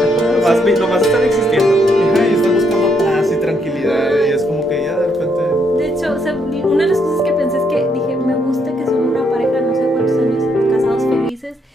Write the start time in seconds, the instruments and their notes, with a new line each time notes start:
Already playing: twelve-string acoustic guitar A#2 A3 D4 F4, tine electric piano A4
0.18 twelve-string acoustic guitar D4, tine electric piano A#4
0.46 twelve-string acoustic guitar F4, tine electric piano A#4
0.76 twelve-string acoustic guitar D4
1.02 twelve-string acoustic guitar A#2 F4, tine electric piano A4
1.32 twelve-string acoustic guitar A3
1.57 twelve-string acoustic guitar F4, tine electric piano G4
1.88 twelve-string acoustic guitar D4
2.15 twelve-string acoustic guitar A3, tine electric piano F4
2.44 twelve-string acoustic guitar D4
2.71 twelve-string acoustic guitar F4
2.99 twelve-string acoustic guitar D4, tine electric piano G4
3.27 twelve-string acoustic guitar F2, tine electric piano A4
3.56 twelve-string acoustic guitar D4
3.84 twelve-string acoustic guitar A3, tine electric piano A#4
4.11 twelve-string acoustic guitar D4, tine electric piano A4
4.39 twelve-string acoustic guitar F3
4.67 twelve-string acoustic guitar F4
4.95 twelve-string acoustic guitar D4, tine electric piano C5
5.23 twelve-string acoustic guitar F4
5.51 twelve-string acoustic guitar F2, tine electric piano A4
5.79 twelve-string acoustic guitar D4
6.07 twelve-string acoustic guitar A3
6.35 twelve-string acoustic guitar D4
6.63 twelve-string acoustic guitar F3, tine electric piano G4
6.91 twelve-string acoustic guitar F4, tine electric piano A4
7.19 twelve-string acoustic guitar D4, tine electric piano D5
7.47 twelve-string acoustic guitar F4
7.75 twelve-string acoustic guitar C3, tine electric piano A#4
8.03 twelve-string acoustic guitar C4
8.32 twelve-string acoustic guitar A#3
8.59 twelve-string acoustic guitar C4
8.87 twelve-string acoustic guitar E3, tine electric piano A4
9.15 twelve-string acoustic guitar G4, tine electric piano A#4
9.43 twelve-string acoustic guitar C4, tine electric piano C5
9.71 twelve-string acoustic guitar G4
9.99 twelve-string acoustic guitar C3, tine electric piano A4
10.27 twelve-string acoustic guitar C4
10.55 twelve-string acoustic guitar A#3, tine electric piano G4
10.84 twelve-string acoustic guitar C4
11.12 twelve-string acoustic guitar E3, tine electric piano E4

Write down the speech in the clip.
Ajá, nomás, son- vi- nomás están existiendo. Ajá, y están buscando paz y tranquilidad Ajá. y es como que ya de repente... De hecho, o sea, una de las cosas que pensé es que dije, me gusta que son una pareja, no sé cuántos años, casados felices,